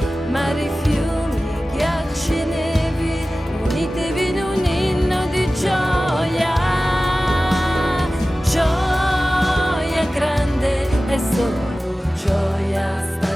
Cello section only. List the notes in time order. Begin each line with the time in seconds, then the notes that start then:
0.02 D4
0.91 E4
1.83 D4
2.75 E4
3.66 D4
6.38 F4
7.30 E4
8.20 D4
10.02 B3
10.94 C4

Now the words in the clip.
Mari, fiumi, ghiacci nevi, unitevi in un inno di. Gioia solo gioia